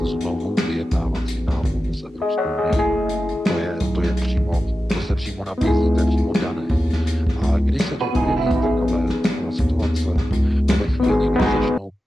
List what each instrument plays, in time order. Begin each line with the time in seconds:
Already playing: reed electric piano B3 D#4 F#4 G#4
0.21 closed hi-hat
0.40 closed hi-hat
0.57 finger snap, snare, closed hi-hat
0.91 analog synth bass A1, kick, closed hi-hat
1.14 snare
1.28 closed hi-hat
1.48 kick, snare
1.64 analog synth bass G#1, kick, closed hi-hat
1.84 closed hi-hat
2.22 reed electric piano G#4 D#5
2.38 reed electric piano C#5 F#5
2.58 reed electric piano G#4 D#5
2.69 analog synth bass F#1, reed electric piano A3 C#4, kick, closed hi-hat
2.76 reed electric piano E4 G#4
3.09 closed hi-hat
3.29 closed hi-hat
3.45 finger snap, snare, closed hi-hat
3.80 analog synth bass B1, kick, closed hi-hat
4.03 snare
4.17 closed hi-hat
4.37 kick
4.53 analog synth bass A1, kick, closed hi-hat
4.90 finger snap, snare, closed hi-hat
5.10 kick
5.26 closed hi-hat
5.46 closed hi-hat
5.58 reed electric piano B3 D#4, kick, closed hi-hat
5.62 analog synth bass C#2, reed electric piano E4
5.67 reed electric piano G#4
5.98 closed hi-hat
6.17 closed hi-hat
6.34 finger snap, snare, closed hi-hat
6.69 analog synth bass D#2, kick, open hi-hat
6.90 snare, closed hi-hat
7.07 closed hi-hat
7.27 kick, snare
7.42 analog synth bass C#2, kick, closed hi-hat
7.79 finger snap, snare, closed hi-hat
8.01 clean electric guitar F#4 B4
8.13 analog synth bass E1, reed electric piano B3 D#4 E4, clean electric guitar D#4 G#4, kick, closed hi-hat
8.18 reed electric piano F#4
8.37 clean electric guitar B3 E4
8.46 reed electric piano B3 C#4
8.51 analog synth bass A1, reed electric piano D#4, kick, closed hi-hat
8.56 reed electric piano F#4
8.63 reed electric piano G#4
8.88 closed hi-hat
9.07 snare, closed hi-hat
9.24 finger snap, snare, closed hi-hat
9.58 analog synth bass D#2, kick, closed hi-hat
9.79 snare, closed hi-hat
9.96 closed hi-hat
10.16 kick, snare
10.31 analog synth bass C#2, kick, closed hi-hat
10.68 finger snap, snare, closed hi-hat
10.88 kick
11.00 reed electric piano B3 D#4, closed hi-hat
11.06 analog synth bass G#1, reed electric piano F#4 G#4
11.36 reed electric piano B3 D#4, crash
11.40 analog synth bass G#1, clean electric guitar G#3 D#4, reed electric piano F#4, kick, snare
11.45 reed electric piano G#4